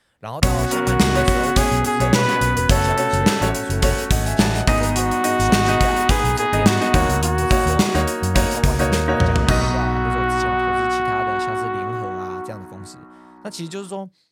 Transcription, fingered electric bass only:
0, 0, Header, 1, 2, 480
1, 0, Start_track
1, 0, Key_signature, 5, "major"
1, 0, Tempo, 566038
1, 364, Time_signature, 4, 2, 24, 8
1, 11791, End_track
2, 0, Start_track
2, 0, Title_t, "Fingered electric bass"
2, 0, Program_c, 0, 33
2, 364, Note_on_c, 0, 35, 91
2, 544, Note_off_c, 0, 35, 0
2, 739, Note_on_c, 0, 35, 89
2, 819, Note_off_c, 0, 35, 0
2, 848, Note_on_c, 0, 37, 85
2, 1026, Note_off_c, 0, 37, 0
2, 1456, Note_on_c, 0, 35, 73
2, 1537, Note_off_c, 0, 35, 0
2, 1696, Note_on_c, 0, 35, 83
2, 1777, Note_off_c, 0, 35, 0
2, 1802, Note_on_c, 0, 47, 88
2, 1902, Note_off_c, 0, 47, 0
2, 2042, Note_on_c, 0, 35, 76
2, 2142, Note_off_c, 0, 35, 0
2, 2175, Note_on_c, 0, 28, 76
2, 2256, Note_off_c, 0, 28, 0
2, 2285, Note_on_c, 0, 30, 92
2, 2464, Note_off_c, 0, 30, 0
2, 2653, Note_on_c, 0, 30, 85
2, 2735, Note_off_c, 0, 30, 0
2, 2893, Note_on_c, 0, 33, 83
2, 2975, Note_off_c, 0, 33, 0
2, 3132, Note_on_c, 0, 30, 83
2, 3313, Note_off_c, 0, 30, 0
2, 3482, Note_on_c, 0, 32, 75
2, 3662, Note_off_c, 0, 32, 0
2, 3719, Note_on_c, 0, 33, 80
2, 3901, Note_off_c, 0, 33, 0
2, 3962, Note_on_c, 0, 32, 89
2, 4323, Note_off_c, 0, 32, 0
2, 4572, Note_on_c, 0, 32, 89
2, 4655, Note_off_c, 0, 32, 0
2, 4679, Note_on_c, 0, 32, 88
2, 4861, Note_off_c, 0, 32, 0
2, 5290, Note_on_c, 0, 35, 79
2, 5373, Note_off_c, 0, 35, 0
2, 5532, Note_on_c, 0, 32, 78
2, 5614, Note_off_c, 0, 32, 0
2, 5638, Note_on_c, 0, 44, 95
2, 5739, Note_off_c, 0, 44, 0
2, 5885, Note_on_c, 0, 39, 90
2, 5984, Note_off_c, 0, 39, 0
2, 6010, Note_on_c, 0, 37, 91
2, 6120, Note_off_c, 0, 37, 0
2, 6120, Note_on_c, 0, 39, 96
2, 6301, Note_off_c, 0, 39, 0
2, 6492, Note_on_c, 0, 39, 91
2, 6574, Note_off_c, 0, 39, 0
2, 6736, Note_on_c, 0, 39, 84
2, 6817, Note_off_c, 0, 39, 0
2, 6974, Note_on_c, 0, 42, 84
2, 7154, Note_off_c, 0, 42, 0
2, 7323, Note_on_c, 0, 37, 80
2, 7561, Note_off_c, 0, 37, 0
2, 7561, Note_on_c, 0, 39, 89
2, 7742, Note_off_c, 0, 39, 0
2, 7798, Note_on_c, 0, 34, 87
2, 7980, Note_off_c, 0, 34, 0
2, 8043, Note_on_c, 0, 35, 96
2, 10561, Note_off_c, 0, 35, 0
2, 11791, End_track
0, 0, End_of_file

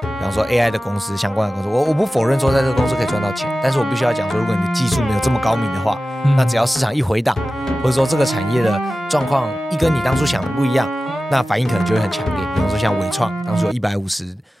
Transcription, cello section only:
0, 0, Header, 1, 2, 480
1, 0, Start_track
1, 0, Tempo, 612245
1, 19, Time_signature, 4, 2, 24, 8
1, 10751, End_track
2, 0, Start_track
2, 0, Title_t, "Cello section"
2, 0, Program_c, 0, 48
2, 1699, Note_on_c, 0, 51, 67
2, 1922, Note_off_c, 0, 51, 0
2, 1938, Note_on_c, 0, 49, 77
2, 2172, Note_on_c, 0, 51, 76
2, 2178, Note_off_c, 0, 49, 0
2, 2410, Note_on_c, 0, 53, 86
2, 2415, Note_off_c, 0, 51, 0
2, 2654, Note_off_c, 0, 53, 0
2, 2662, Note_on_c, 0, 51, 77
2, 2840, Note_off_c, 0, 51, 0
2, 2850, Note_on_c, 0, 51, 55
2, 2901, Note_off_c, 0, 51, 0
2, 2907, Note_on_c, 0, 49, 77
2, 3143, Note_off_c, 0, 49, 0
2, 3148, Note_on_c, 0, 51, 84
2, 3366, Note_off_c, 0, 51, 0
2, 3383, Note_on_c, 0, 53, 85
2, 3860, Note_off_c, 0, 53, 0
2, 3871, Note_on_c, 0, 48, 75
2, 4289, Note_off_c, 0, 48, 0
2, 4290, Note_on_c, 0, 51, 57
2, 4341, Note_off_c, 0, 51, 0
2, 4349, Note_on_c, 0, 49, 81
2, 4581, Note_on_c, 0, 48, 74
2, 4583, Note_off_c, 0, 49, 0
2, 5539, Note_off_c, 0, 48, 0
2, 5778, Note_on_c, 0, 49, 69
2, 5880, Note_off_c, 0, 49, 0
2, 5892, Note_on_c, 0, 49, 77
2, 6234, Note_off_c, 0, 49, 0
2, 6266, Note_on_c, 0, 51, 91
2, 6733, Note_on_c, 0, 55, 85
2, 6741, Note_off_c, 0, 51, 0
2, 6974, Note_off_c, 0, 55, 0
2, 6985, Note_on_c, 0, 53, 84
2, 7220, Note_off_c, 0, 53, 0
2, 7223, Note_on_c, 0, 51, 81
2, 7700, Note_off_c, 0, 51, 0
2, 7702, Note_on_c, 0, 53, 78
2, 8147, Note_off_c, 0, 53, 0
2, 8182, Note_on_c, 0, 49, 80
2, 8659, Note_off_c, 0, 49, 0
2, 8666, Note_on_c, 0, 51, 75
2, 8929, Note_off_c, 0, 51, 0
2, 9142, Note_on_c, 0, 53, 77
2, 9362, Note_off_c, 0, 53, 0
2, 9380, Note_on_c, 0, 51, 67
2, 9488, Note_off_c, 0, 51, 0
2, 9501, Note_on_c, 0, 51, 67
2, 9615, Note_off_c, 0, 51, 0
2, 9618, Note_on_c, 0, 49, 65
2, 9857, Note_off_c, 0, 49, 0
2, 9860, Note_on_c, 0, 51, 75
2, 10338, Note_off_c, 0, 51, 0
2, 10342, Note_on_c, 0, 53, 73
2, 10579, Note_off_c, 0, 53, 0
2, 10582, Note_on_c, 0, 51, 74
2, 10751, Note_off_c, 0, 51, 0
2, 10751, End_track
0, 0, End_of_file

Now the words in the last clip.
比方说 AI 的公司相关的公司，我我不否认说在这个公司可以赚到钱，但是我必须要讲说，如果你的技术没有这么高明的话，嗯、那只要市场一回档，或者说这个产业的状况一跟你当初想的不一样，那反应可能就会很强烈。比方说像伟创，当初有一百五十